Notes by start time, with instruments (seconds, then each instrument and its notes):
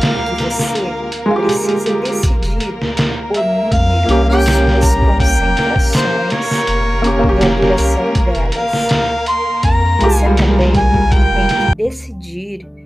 Already playing: felt piano G#3 F4 G4, violin section A#3 A#4, harmonica F5
0.01 snare, closed hi-hat
0.38 snare, closed hi-hat
0.59 snare
0.75 closed hi-hat
1.12 closed hi-hat
1.26 felt piano G#3
1.31 felt piano F4
1.36 felt piano G4
1.49 closed hi-hat
1.69 closed hi-hat
1.86 closed hi-hat
2.05 closed hi-hat
2.23 violin section A#3 A#4, kick, closed hi-hat
2.43 analog synth bass F1, closed hi-hat
2.60 closed hi-hat
2.82 snare
2.97 snare, closed hi-hat
3.34 harmonica E5, closed hi-hat
3.72 analog synth bass F2, harmonica F5, kick, closed hi-hat
4.06 analog synth bass C2, felt piano A#3 C#4, closed hi-hat
4.11 felt piano G4
4.23 felt piano A#3
4.28 felt piano C#4, harmonica G5
4.33 felt piano G4
4.46 snare, closed hi-hat
4.67 snare
4.83 harmonica A#5, kick, closed hi-hat
5.02 kick
5.20 harmonica G5, kick, closed hi-hat
5.39 analog synth bass F1
5.57 snare, closed hi-hat
5.76 kick
5.93 harmonica C5, snare, closed hi-hat
6.30 harmonica C#5, snare, closed hi-hat
6.51 snare
6.67 analog synth bass F1, closed hi-hat
7.02 felt piano A#3 C#4, closed hi-hat
7.07 felt piano G4
7.19 felt piano A#3
7.24 felt piano C#4, kick
7.29 felt piano G4
7.41 snare, closed hi-hat
7.62 snare
7.78 analog synth bass C2, closed hi-hat
8.15 kick, closed hi-hat
8.35 analog synth bass F1, closed hi-hat
8.52 harmonica F5, closed hi-hat
8.73 snare
8.89 snare, closed hi-hat
9.26 harmonica C6, closed hi-hat
9.63 analog synth bass F2, harmonica A#5, kick, closed hi-hat
9.99 analog synth bass C2, felt piano G#3 F4, closed hi-hat
10.04 felt piano G4
10.16 felt piano G#3, harmonica G#5
10.21 felt piano F4
10.26 felt piano G3
10.37 snare, closed hi-hat
10.59 snare
10.75 harmonica G#5, kick, closed hi-hat
10.94 kick
11.12 harmonica G5, kick, closed hi-hat
11.31 analog synth bass F1
11.49 snare, closed hi-hat
11.68 kick